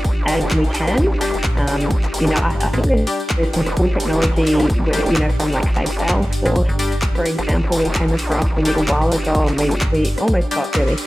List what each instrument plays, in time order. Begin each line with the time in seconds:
Already playing: ambient pad D4 G4 D5 G5
0.04 wobble bass G1, kick, closed hi-hat, tambourine
0.28 open hi-hat, ride, tambourine
0.41 wobble bass F1, closed hi-hat, tambourine
0.51 kick, clap, closed hi-hat, tambourine
0.64 wobble bass A#1, closed hi-hat, tambourine
0.74 clap, open hi-hat, ride, tambourine
0.87 cross-stick, closed hi-hat, tambourine
0.97 wobble bass G1, kick, closed hi-hat, tambourine
1.21 synth stab G3 D4 G4, open hi-hat, ride, tambourine
1.34 wobble bass F1, closed hi-hat, tambourine
1.44 fm bass A#1, kick, clap, closed hi-hat, tambourine
1.57 cross-stick, tambourine
1.67 wobble bass G1, open hi-hat, ride, tambourine
1.81 closed hi-hat, tambourine
1.91 kick, closed hi-hat, tambourine
2.03 wobble bass G1, clap
2.14 open hi-hat, ride, tambourine
2.27 closed hi-hat, tambourine
2.37 fm bass G1, kick, clap, closed hi-hat, tambourine
2.50 closed hi-hat, tambourine
2.60 open hi-hat, ride, tambourine
2.73 fm bass A1, cross-stick, closed hi-hat, tambourine
2.84 kick, closed hi-hat, tambourine
2.97 tambourine
3.07 synth stab G3 D4 G4, open hi-hat, ride, tambourine
3.20 closed hi-hat, tambourine
3.30 kick, clap, closed hi-hat, tambourine
3.43 cross-stick, tambourine
3.53 wobble bass F1, open hi-hat, ride, tambourine
3.66 cross-stick, closed hi-hat, tambourine
3.77 wobble bass G1, kick, closed hi-hat, tambourine
4.00 open hi-hat, ride, tambourine
4.13 wobble bass F1, closed hi-hat, tambourine
4.23 kick, clap, closed hi-hat, tambourine
4.36 wobble bass A#1, closed hi-hat, tambourine
4.46 clap, open hi-hat, ride, tambourine
4.60 cross-stick, closed hi-hat, tambourine
4.70 wobble bass G1, kick, closed hi-hat, tambourine
4.93 synth stab G3 D4 G4, open hi-hat, ride, tambourine
5.06 wobble bass F1, closed hi-hat, tambourine
5.16 fm bass A#1, kick, clap, closed hi-hat, tambourine
5.29 cross-stick, tambourine
5.39 wobble bass G1, open hi-hat, ride, tambourine
5.53 closed hi-hat, tambourine
5.63 kick, closed hi-hat, tambourine
5.75 wobble bass G1, clap
5.86 open hi-hat, ride, tambourine
5.99 closed hi-hat, tambourine
6.09 fm bass G1, kick, clap, closed hi-hat, tambourine
6.22 closed hi-hat, tambourine
6.33 open hi-hat, ride, tambourine
6.45 fm bass A1, cross-stick, closed hi-hat, tambourine
6.56 kick, closed hi-hat, tambourine
6.69 fm bass G1, tambourine
6.79 synth stab G3 D4 G4, open hi-hat, ride, tambourine
6.92 closed hi-hat, tambourine
7.02 kick, clap, closed hi-hat, tambourine
7.15 cross-stick, tambourine
7.25 open hi-hat, ride, tambourine
7.38 wobble bass G1, cross-stick, closed hi-hat, tambourine
7.49 wobble bass G1, kick, closed hi-hat, tambourine
7.72 open hi-hat, ride, tambourine
7.85 wobble bass F1, closed hi-hat, tambourine
7.95 kick, clap, closed hi-hat, tambourine
8.08 wobble bass A#1, closed hi-hat, tambourine
8.18 clap, open hi-hat, ride, tambourine
8.32 cross-stick, closed hi-hat, tambourine
8.42 wobble bass G1, kick, closed hi-hat, tambourine
8.65 synth stab G3 D4 G4, open hi-hat, ride, tambourine
8.78 wobble bass F1, closed hi-hat, tambourine
8.88 fm bass A#1, kick, clap, closed hi-hat, tambourine
9.01 cross-stick, tambourine
9.11 wobble bass G1, open hi-hat, ride, tambourine
9.25 closed hi-hat, tambourine
9.35 kick, closed hi-hat, tambourine
9.47 wobble bass G1, clap, tambourine
9.58 open hi-hat, ride, tambourine
9.71 closed hi-hat, tambourine
9.81 fm bass G1, kick, clap, closed hi-hat, tambourine
9.94 closed hi-hat, tambourine
10.05 open hi-hat, ride, tambourine
10.18 cross-stick, closed hi-hat, tambourine
10.28 kick, closed hi-hat, tambourine
10.41 tambourine
10.51 synth stab G3 D4 G4, open hi-hat, ride, tambourine
10.64 closed hi-hat, tambourine
10.74 kick, clap, closed hi-hat, tambourine
10.87 cross-stick, tambourine
10.98 open hi-hat, ride, tambourine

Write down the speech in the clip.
as we can. Um, you know, I, I think there's, there's some cool technology where, you know, from like say Salesforce, for example, we came across a little while ago and we, we almost got really